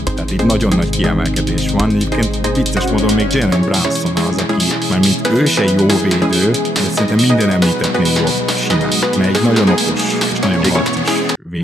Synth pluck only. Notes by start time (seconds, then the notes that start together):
0.07 C4 D#4 G#4 C5
0.39 C4 D#4 G#4 C5
0.71 G#3 C4 D#4 G#4
1.04 G#3 C4 D#4 G#4
1.79 C4 D#4 G#4 C5
2.12 D#4 G#4 C5 D#5
2.44 D#4 G#4 C5 D#5
2.77 F#4 C5 D#5 F#5
3.52 C#4 E4 G#4 C#5
3.85 C#4 E4 G#4 C#5
4.17 G#3 C#4 E4 G#4
4.49 G#3 C#4 E4 G#4
5.25 B3 E4 G#4 B4
5.57 B3 E4 G#4 B4
5.89 G#3 C#4 E4 G#4
6.22 G#3 C#4 E4 G#4
6.97 D#4 G#4 B4 D#5
7.30 D#4 G#4 B4 D#5
7.62 B3 F#4 G#4 B4
7.94 B3 F#4 G#4 B4
8.70 D#4 G#4 B4 D#5
9.03 B3 F#4 G#4 B4
9.35 G#3 B3 D#4 G#4
9.67 G#3 B3 D#4 G#4
10.43 C#4 E4 G#4 C#5
10.75 C#4 E4 G#4 C#5
11.08 G#3 C#4 E4 G#4